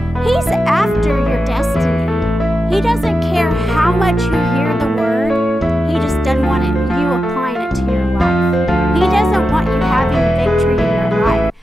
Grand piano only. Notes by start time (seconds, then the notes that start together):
0.15 B3 B4
0.47 E4 E5
0.79 G#3 G#4
1.10 C#4 C#5
1.26 E3 E4
1.59 C#4 C#5
1.76 E3 E4
2.08 A3 A4
2.40 E4 E5
2.72 D4 D5
3.03 E4 E5
3.36 A3 A4
3.68 A#3 A#4
3.84 F3 F4
4.17 A#3 A#4
4.33 F3 F4
4.65 A3 A4
4.98 E4 E5
5.30 C#4 C#5
5.62 E4 E5
5.95 A3 A4
6.27 C4 C5
6.43 F3 F4
6.75 C4 C5
6.90 F3 F4
7.23 A3 A4
7.55 F4 F5
7.88 C4 C5
8.21 F3 F4 F5
8.52 C4 C5
8.68 F3 F4 F5
9.00 F#3 F#4 F#5
9.33 A3 A4 C5
9.66 A3 A4 C5
9.81 F#3 F#4 F#5
9.98 A3 A4 C5
10.14 E3 E4 E5
10.46 G#3 G#4 B4
10.78 E3 E4 E5
11.11 G#3 G#4 B4
11.27 E3 E4 E5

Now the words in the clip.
He's after your destiny. He doesn't care how much you hear the word, he just doesn't want it, you applying it to your life. He doesn't want you having victory in your life.